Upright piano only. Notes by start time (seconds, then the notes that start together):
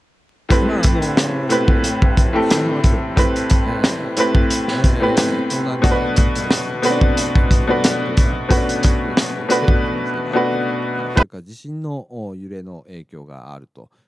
0.49 A2 A3 C4 G4 B4
1.49 A2 A3 C4 G4 B4
2.33 A2 A3 C4 G4 A4
3.16 A2 A3 C4 G4 B4
4.17 A2 A3 C4 G4 B4
5.00 A2 A3 B3 G4 B4
5.08 C4
5.82 B2 A3 D4 F#4 A4
5.91 B4
6.82 B2 A3 C4 F#4 B4
6.90 D4
7.67 B2 A3 D4 F#4 B4
8.49 B2 A3 C#4 F#4 B4
8.57 D4
9.49 B2 A3 D4 F#4 B4
10.33 B2 A3 D4 F#4 B4
11.15 A2 C3 A3 G4 B4